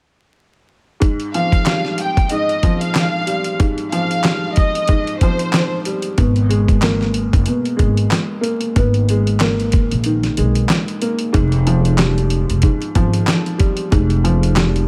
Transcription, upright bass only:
6.18 G#1
7.34 F#1
7.80 G#1
8.76 G#1
9.92 A#1
10.38 B1
11.35 F1
12.50 F1
12.96 G#1
13.93 F1

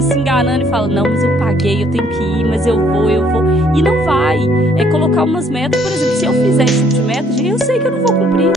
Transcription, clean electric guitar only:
0.11 C#5
1.05 B4
1.99 A#4
3.86 B4
4.80 G#4
5.73 B4
7.61 C#5

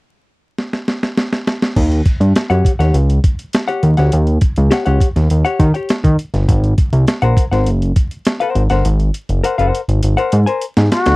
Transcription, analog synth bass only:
1.76 D#2
2.20 G2
2.50 F#2
2.79 D#2
2.94 C#2
3.83 D#2
3.98 D2
4.13 D#2
4.58 C#2
4.87 C#2
5.16 D#2
5.31 D#2
5.59 D#3
6.04 D#3
6.34 G1
6.48 G#1
6.93 C2
7.22 A#1
7.52 G#1
7.67 F#1
8.55 G#1
8.71 G1
8.85 G#1
9.29 F#1
9.59 F#1
9.88 G#1
10.04 G#1
10.33 G#2
10.77 G#2
11.07 D2

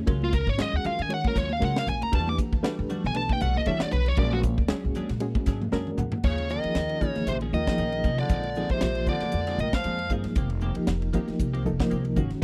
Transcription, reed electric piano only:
0.06 G#3 C#4 F#4 A#4
0.58 G#3 C#4 F#4 G#4
1.09 G#3 C#4 F#4 C#5
1.60 G#3 C#4 F#4 A#4
2.12 A3 D4 G4 B4
2.63 A3 D4 G4 B4
3.14 A3 D4 G4 B4
3.66 A3 D4 G4 C#5
4.17 G#3 C#4 F#4 A#4
4.68 G#3 C#4 F#4 G#4
5.20 G#3 C#4 F#4 G#4
5.72 G#3 C#4 F#4 A#4 D5
5.99 F#5
6.64 F3 A#3 D#4 G#4
7.01 F3 A#3 D#4 G#4
7.53 F3 A#3 D#4 F4
7.67 F3 A#3 D#4 G#4
8.56 F3 A#3 D#4 G#4
8.81 F3 A#3 F4 G4
10.10 F3 A#3 D#4 G#4
10.76 F3 A#3 D#4 G4
11.14 F3 A#3 D#4 G4
11.65 F3 A#3 D#4 A4
11.80 F3 A#3 D#4 A#4
12.16 D#3 G#3 C#4 F#4

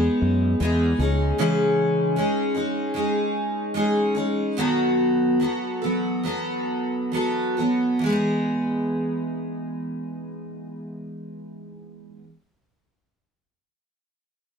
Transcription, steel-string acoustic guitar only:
Already playing: G#3 B3 D#4 G#4
0.60 G#3 B3 D#4 G#4
0.99 G#3 C#4 D#4 G#4
1.38 C#3 E3 G#3 C#4 D#4 G#4
2.16 G#3 C#4 D#4 G#4
2.54 G#3 C#4 D#4 G#4
2.94 G#3 C#4 D#4 G#4
3.74 G#3 C#4 D#4 G#4
4.15 G#3 C#4 D#4 G#4
4.57 B2 D#3 F#3 B3 F#4 A4
5.40 F#3 B3 F#4 A4
5.82 F#3 B3 F#4 A4
6.23 F#3 B3 F#4 A4
7.12 F#3 B3 F#4 A4
7.57 F#3 B3 F#4 A4
7.99 E3
8.04 G#3 B3
8.10 D#4 G#4

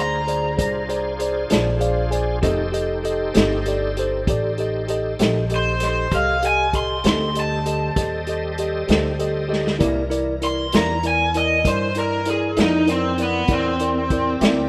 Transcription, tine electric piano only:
Already playing: G#4
0.00 C5 D5
0.27 G#4 C5 D5
0.57 G#4 C5 D5
0.89 G#4 C5 D5
1.19 G#4 C5 D5
1.50 G#4 C5 D5
1.79 G#4 C5 D5 F5
2.11 G#4 C5 D5 G#5
2.42 G4 A4 D#5
2.72 G4 A4 D#5
3.04 G4 A4 D#5
3.35 G4 A4 D#5
3.66 G4 A4 D5
3.97 G4 A4 C5
4.28 G4 A4 D5
4.58 G4 A4 D#5
4.88 G4 A4 D#5
5.21 G4 A4 D#5
5.50 G4 A4 D#5
5.81 G4 A4 D#5
6.12 G4 A4 D#5
6.43 G4 A4 D#5
6.74 G4 A4 D#5
7.04 G4 A4 D#5
7.35 G4 A4 D#5
7.66 G4 A4 D#5
7.96 G4 A4 D#5
8.27 G4 A4 D#5
8.59 G4 A4 D#5
8.88 G4 A4 D#5
9.19 G4 A4 D#5
9.49 G4 A4 D#5
9.79 E4 A#4 D5
10.10 E4 A#4 D5
10.41 E4 A#4 D5
10.73 E4 A#4 D5
11.03 E4 A#4 D5
11.35 E4 A#4 D5
11.64 E4 A#4 D5
11.96 E4 A#4 D5
12.26 E4 A#4 D5
12.57 E4 A#4 D5
12.86 E4 A#4 D5
13.18 E4 A#4 D5
13.49 E4 A#4 D5
13.80 E4 A#4 D5
14.11 E4 A#4 D5
14.42 E4 A#4 D5

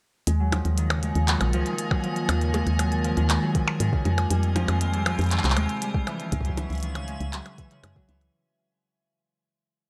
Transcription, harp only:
0.27 G#3
0.40 F#3
0.52 F3
0.78 D#3
0.90 C#3
1.03 G#3
1.28 F#3
1.53 F3
1.66 D#3
1.79 G#3
1.91 F#3
2.04 F3
2.29 D#3
2.42 C#3
2.54 G#3
2.79 F#3
3.05 F3
3.17 D#3
3.30 G#3
3.42 F#3
3.55 F3
3.80 D#3
3.93 C#3
4.05 G#3
4.31 G3
4.56 F3
4.68 D#3
4.81 G#3
4.93 G3
5.06 F3
5.31 D#3
5.44 C3
5.57 G#3
5.82 G3
6.07 E3
6.20 D#3
6.32 G#3
6.45 F#3
6.58 E3
6.83 D#3
6.95 C#3
7.08 G#3
7.33 F#3
7.58 E3
7.71 C#3
7.84 G#3
7.96 F#3
8.09 E3

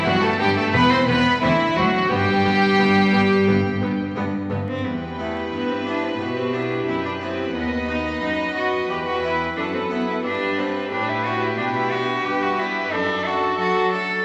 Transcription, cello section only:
0.06 G2
0.40 G2
0.74 E2
1.08 E2
1.42 D2
1.76 D2
2.10 G2
2.44 G2
2.79 G2
3.13 G2
3.48 G2
3.82 G2
4.16 G2
4.50 G2
4.84 E2
5.52 G2
6.20 B2
6.87 F#2
7.54 D#2
8.22 F#2
8.89 E2
9.57 F#2
10.25 G2
10.92 A2
11.59 B2
12.26 G2
12.93 F#2
13.60 F#3

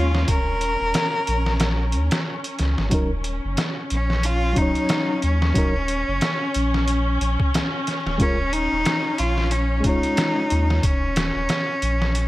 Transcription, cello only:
Already playing: F4
0.30 A#4
3.92 C#4
4.25 F4
4.58 D#4
5.23 C#4
8.20 C#4
8.52 D#4
9.19 F4
9.52 C#4
9.85 D#4
10.84 C#4

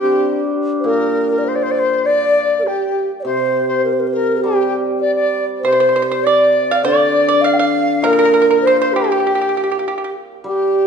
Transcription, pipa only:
Already playing: G4
5.65 C5
5.73 C5
5.80 C5
5.89 C5
5.96 C5
6.02 C5
6.12 C5
6.27 D5
6.71 F5
6.85 D5
7.29 D5
7.44 F5
7.59 F5
8.04 A#4
8.13 A#4
8.19 A#4
8.25 A#4
8.34 A#4
8.42 A#4
8.51 A#4
8.67 C5
8.82 C5
8.96 G4
9.04 G4
9.12 G4
9.20 G4
9.27 G4
9.35 G4
9.41 G4
9.49 G4
9.57 G4
9.64 G4
9.72 G4
9.79 G4
9.88 G4
9.98 G4
10.04 G4

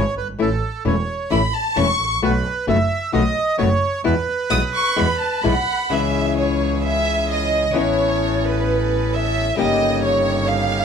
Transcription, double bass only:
Already playing: G#1
0.17 G1
0.39 A1
0.86 E1
1.31 A1
1.78 E1
2.00 A1
2.23 B1
2.68 F#1
3.14 B1
3.60 F#1
4.05 E2
4.51 B1
4.97 E2
5.44 B1
5.91 C#2
7.75 A1
9.57 G1

